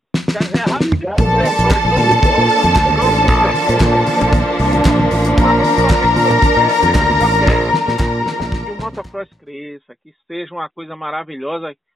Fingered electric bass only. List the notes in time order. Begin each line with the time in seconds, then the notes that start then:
1.19 A#1
1.59 A#1
1.85 A#1
1.97 A#2
2.38 A#2
2.64 F2
2.76 D2
3.02 A1
3.28 A#1
3.69 A#2
3.81 A#2
4.21 A#1
4.60 C2
4.86 A#1
5.12 A1
5.38 A#1
5.78 A#1
6.04 A#1
6.16 A#2
6.43 muted fingered electric bass stroke
6.56 A#2
6.83 F2
6.95 D2
7.21 A1
7.48 A#1
7.88 A#2
8.00 A#2
8.41 A#1
8.79 C2
9.05 A#1
9.31 A1